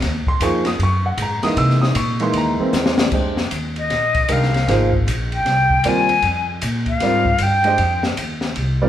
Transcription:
0.02 D#2, snare, ride
0.27 C6, muted upright bass stroke, kick
0.40 F2 F3 A#3 D#4 G#4 C#6, hi-hat pedal, ride
0.65 D#6, snare, ride
0.79 F#2, ride
0.83 C#6
1.06 F#5
1.17 G#2, hi-hat pedal, ride
1.22 A#5
1.43 E3 G#3 A#3 D#4 D#6, muted upright bass stroke, snare, ride
1.57 C3 E6, ride
1.70 snare
1.82 D#6, snare
1.95 A#2 C#6, hi-hat pedal, ride
2.20 E3 G#3 A#3 D#4 C6, ride
2.33 D#2, ride
2.38 A#5
2.59 E3 G#3 A#3 C4, muted upright bass stroke
2.73 E2, snare, hi-hat pedal
2.86 snare
2.98 snare
3.12 F2 G#3 D4 G4 C5 D#5, kick, crash
3.37 snare
3.51 D#2, hi-hat pedal, ride
3.76 D#5, ride
3.90 A#1, snare, ride
4.14 kick, ride
4.28 C2 D#3 G#3 D4 G4 A#4 F5, hi-hat pedal, ride
4.43 snare
4.54 snare, ride
4.67 G#1 F3 A#3 D#4 G#4 C5, snare, ride
4.93 kick
5.06 A#1, hi-hat pedal, ride
5.32 G5, ride
5.45 C2, snare, ride
5.70 kick
5.84 D#2 G3 C4 F4 A#4 D5 G#5, hi-hat pedal, ride
6.09 ride
6.22 F2, ride
6.61 A#2, hi-hat pedal, ride
6.86 F5, kick, ride
7.00 G#2 G3 C4 F4 A#4 D5, snare, ride
7.25 kick
7.38 G2, hi-hat pedal, ride
7.43 G5
7.64 G#3 D4 G4 C5 D#5, ride
7.78 F2, ride
8.03 snare
8.17 D#2, hi-hat pedal, ride
8.41 snare
8.56 C2, ride
8.82 G3 C4 F4 A#4 D5

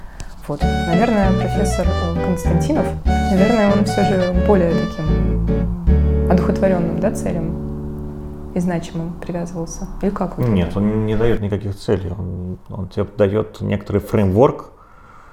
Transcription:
0.62 D2 D3 F#3 A3 C#4 F#4 F#5
0.92 D3 F#3 A3 C#4 F#4 E5
1.23 B1 B2 F#3 A3 D4 F#4 D5
1.41 F#5
1.54 B2 F#3 A3 D4 F#4
1.72 E5
1.84 E2 E3 B3 D4 G4 D5
2.15 E3 B3 D4 G4 B4
2.45 D#2 D#3 A#3 C#4 G4 A#4
2.75 D#3 A#3 C#4 G4 A#4
3.05 D2 D3 F#3 A3 C#4 F#4 F#5
3.37 D3 F#3 A3 C#4 F#4 E5
3.68 A1 D3 F#3 A3 C#4 F#4 D5
3.88 F#5
4.01 D3 F#3 A3 C#4 F#4
4.21 D5
4.34 D2 D3 F#3 A3 C#4 F#4 C#5
4.69 D3 F#3 A3 C#4 F#4 D5
5.06 A1 D3 F#3 A3 C#4 F#4
5.47 D3 F#3 A3 C#4 F#4
5.87 D2 D3 F#3 A3 C#4 F#4

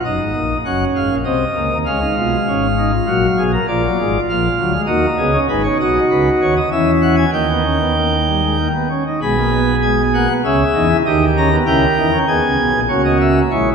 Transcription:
0.05 F#1 F#2 D#4 D#5
0.18 G#1 G#2
0.35 A#1 A#2
0.65 F#1 F#2 C#4 F#5
0.95 G#1 G#2 F5
1.09 A#1 A#2
1.24 C2 C3 C4 D#5
1.55 C#2 C#3 A#3
1.70 D#2 D#3
1.86 C#2 C#3 G#3 C#4 F5
2.00 D#4
2.17 B1 B2 F4
2.48 G#1 G#2 C#4
2.78 D#4
2.93 F4
3.07 A#1 A#2 F#3 F#4
3.38 B1 B2 G#4
3.53 A#4
3.68 A#1 A#2 F3 F4 D5
3.84 F#3
3.98 G#1 G#2 G#3
4.29 A#1 A#2 F3 F5
4.58 D2 D3 F#3
4.73 G#3
4.86 D#2 D#3 A#3 F#4 D#5
5.18 C#2 C#3 B3 G#4
5.33 C#4
5.48 G#1 G#2 D#4 G#4 B4
5.64 C#5
5.80 B1 B2 F#4 D#5
6.10 C#2 C#3 B4
6.41 D#2 D#3 C#5
6.56 D#5
6.71 E2 E3 C#4 E4 E5
7.02 F#5
7.17 G#5
7.32 D#2 D#3 A#3 D#4 G5
7.49 B3
7.64 C#4
7.80 B3
7.97 A#3
8.28 G3
8.43 G#3
8.59 A#3
8.75 B3
8.90 C#4
9.07 D#4
9.21 B1 B2 G#3 G#4 B5
9.38 A#3
9.53 B3
9.83 G#3 G#5
10.14 A#3 F#5
10.29 B3
10.44 C#2 C#3 C#4 G#4 E5
10.74 E2 E3 D#4
10.90 E4
11.06 D#2 D#3 D#4 G4 D#5
11.36 C#4 A#5
11.52 B3
11.66 C#2 C#3 E4 A#4 G5
11.97 E2 E3 D#4
12.12 C#4
12.27 D#2 D#3 B3 G#4 G#5
12.44 C#2 C#3
12.59 B1 B2
12.74 A#1 A#2
12.88 C#2 C#3 A#3 F#4 C#5
13.05 D#5
13.21 E5
13.50 A#1 A#2 G#3 E4 C#5

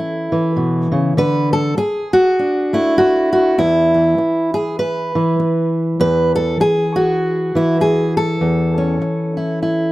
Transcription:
Already playing: E3 C#4 E4 A4
0.32 E3
0.56 B2
0.92 C#3
1.17 D3 B4
1.53 A4
1.77 G#4, muted steel-string acoustic guitar stroke
2.13 F#4
2.39 D4
2.73 A3 E4
2.98 F#4, muted steel-string acoustic guitar stroke
3.33 F#4
3.58 E2 E4
3.94 E3
4.18 muted steel-string acoustic guitar stroke
4.54 G#4
4.79 B4
5.15 E3
5.40 muted steel-string acoustic guitar stroke
6.00 E2 B4
6.36 A4
6.60 G#4, muted steel-string acoustic guitar stroke
6.96 F#4
7.55 E3 E4
7.81 G#4, muted steel-string acoustic guitar stroke
8.17 A4
8.41 E2
8.78 C#4
9.02 muted steel-string acoustic guitar stroke
9.37 E4
9.63 E4

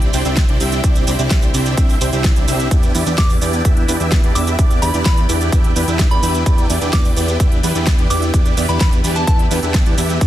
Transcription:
Already playing: C2 E4 C5 D5 G5
0.02 closed hi-hat
0.13 C2 C4 D4 E4 G4 C5, open hi-hat, shaker
0.25 C2 C4 D4 E4 G4 E5, closed hi-hat, shaker
0.37 kick, snare, closed hi-hat, shaker
0.49 C2 C4 D4 E4 G4 D5, closed hi-hat
0.60 C2 C4 D4 E4 G4 E5, open hi-hat, shaker
0.72 closed hi-hat, shaker
0.84 C2 C4 D4 E4 G4 D5 E5, kick, closed hi-hat, shaker
0.95 closed hi-hat, shaker
1.07 C2 C4 D4 E4 G4 D5, open hi-hat, shaker
1.19 C2 C4 D4 E4 G4 D5, closed hi-hat, shaker
1.31 C2 C4 D4 E4 G4 D5, kick, snare, closed hi-hat, shaker
1.42 closed hi-hat, shaker
1.54 C2 C4 D4 E4 G4 D5, open hi-hat, shaker
1.66 closed hi-hat, shaker
1.77 C2 C4 D4 E4 G4 E5, kick, closed hi-hat, shaker
1.89 open hi-hat, shaker
2.01 C2 C4 D4 E4 G4 C5, open hi-hat, shaker
2.13 C2 C4 D4 E4 G4 E5, closed hi-hat, shaker
2.24 kick, snare, closed hi-hat, shaker
2.36 C2 C4 D4 E4 G4 D5, closed hi-hat, shaker
2.48 C2 C4 D4 E4 G4 E5, open hi-hat, shaker
2.60 closed hi-hat, shaker
2.71 E2 B3 D4 E4 G4 B4 D5 G5, kick, closed hi-hat, shaker
2.83 closed hi-hat, shaker
2.95 E2 B3 D4 E4 G4 D5, open hi-hat, shaker
3.06 E2 B3 D4 E4 G4 D5, closed hi-hat, shaker
3.18 E2 B3 D4 E4 G4 D5 D6, kick, snare, closed hi-hat, shaker
3.30 open hi-hat, shaker
3.41 E2 B3 D4 E4 G4 D5, open hi-hat, shaker
3.53 closed hi-hat, shaker
3.65 E2 B3 D4 E4 G4 E5, kick, closed hi-hat, shaker
3.77 closed hi-hat
3.88 E2 B3 D4 E4 G4 B4, open hi-hat, shaker
4.00 E2 B3 D4 E4 G4 E5, closed hi-hat, shaker
4.12 kick, snare, closed hi-hat, shaker
4.24 E2 B3 D4 E4 G4 D5, closed hi-hat
4.35 E2 B3 D4 E4 G4 E5 D6, open hi-hat, shaker
4.47 closed hi-hat, shaker
4.59 E2 B3 D4 E4 G4 D5, kick, closed hi-hat, shaker
4.70 closed hi-hat, shaker
4.82 E2 B3 D4 E4 G4 D5 B5, open hi-hat, shaker
4.94 E2 B3 D4 E4 G4 D5, closed hi-hat, shaker
5.05 E2 B3 D4 E4 G4 D5 B5, kick, snare, closed hi-hat, shaker
5.17 closed hi-hat, shaker
5.29 E2 B3 D4 E4 G4 D5, open hi-hat, shaker
5.41 closed hi-hat, shaker
5.52 E2 B3 D4 E4 G4 E5, kick, closed hi-hat, shaker
5.64 closed hi-hat
5.76 E2 B3 D4 E4 G4 B4, open hi-hat, shaker
5.88 E2 B3 D4 E4 G4 E5, closed hi-hat, shaker
5.99 kick, snare, closed hi-hat, shaker
6.11 E2 B3 D4 E4 G4 D5 B5, closed hi-hat
6.23 E2 B3 D4 E4 G4 E5, open hi-hat, shaker
6.35 closed hi-hat, shaker
6.46 E2 B3 D4 E4 G4 D5, kick, closed hi-hat, shaker
6.58 closed hi-hat, shaker
6.70 E2 B3 D4 E4 G4 D5, open hi-hat, shaker
6.81 E2 B3 D4 E4 G4 D5, closed hi-hat, shaker
6.93 E2 B3 D4 E4 G4 D5 D6, kick, snare, closed hi-hat, shaker
7.05 open hi-hat, shaker
7.16 E2 B3 D4 E4 G4 D5, open hi-hat, shaker
7.28 closed hi-hat, shaker
7.40 E2 B3 D4 E4 G4 E5, kick, closed hi-hat, shaker
7.52 closed hi-hat
7.63 E2 B3 D4 E4 G4 B4, open hi-hat, shaker
7.75 E2 B3 D4 E4 G4 E5, closed hi-hat, shaker
7.87 kick, snare, closed hi-hat, shaker
7.98 E2 B3 D4 E4 G4 D5, closed hi-hat
8.10 E2 B3 D4 E4 G4 E5 D6, open hi-hat, shaker
8.22 closed hi-hat, shaker
8.34 E2 B3 D4 E4 G4 D5, kick, closed hi-hat, shaker
8.45 closed hi-hat, shaker
8.57 E2 B3 D4 E4 G4 D5, open hi-hat, shaker
8.69 E2 B3 D4 E4 G4 D5 B5, closed hi-hat, shaker
8.81 E2 B3 D4 E4 G4 D5 B5, kick, snare, closed hi-hat, shaker
8.92 closed hi-hat, shaker
9.04 E2 B3 D4 E4 G4 D5, open hi-hat, shaker
9.16 A5, closed hi-hat, shaker
9.27 E2 B3 D4 E4 G4 E5 A5, kick, closed hi-hat, shaker
9.39 closed hi-hat
9.51 E2 B3 D4 E4 G4 B4, open hi-hat, shaker
9.63 E2 B3 D4 E4 G4 E5, closed hi-hat, shaker
9.74 kick, snare, closed hi-hat, shaker
9.86 E2 B3 D4 E4 G4 D5, closed hi-hat, shaker
9.98 E2 B3 D4 E4 G4 E5, open hi-hat, shaker
10.10 closed hi-hat, shaker
10.21 D2 A3 D4 E4 F#4 A4 D5 F#5, kick, closed hi-hat, shaker

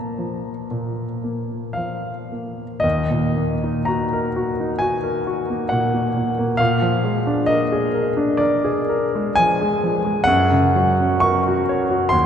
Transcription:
Already playing: A#2 F3 A#3 A5 A#5
0.18 F3
0.71 A#2
1.24 A#3
1.73 F5
1.77 F3
2.32 A#3
2.80 D#2 D#5
3.11 A#2
3.36 A#3
3.63 D#4
3.85 F#4 A#5
4.13 A#4
4.36 F#4
4.60 D#4
4.79 F#4 G#5
5.04 A#4
5.27 F#4
5.50 A#3
5.69 A#2 F#5
5.94 A#3
6.17 A#2
6.39 A#3
6.57 A#2 F5
6.82 F3
7.04 G#3
7.27 D4
7.46 A#4 D#5
7.72 G#4
7.94 A#4
8.17 D4
8.37 A#4 D5
8.64 G#4
8.89 A#4
9.15 G#3
9.35 F3 G#5
9.61 G#3
9.83 F3
10.05 G#3
10.24 F#2 F#5
10.51 C#3
10.76 F#3
11.00 C#4
11.20 A#4 C#6
11.48 F#4
11.69 C#5
11.90 F#4
12.09 D#2 C6

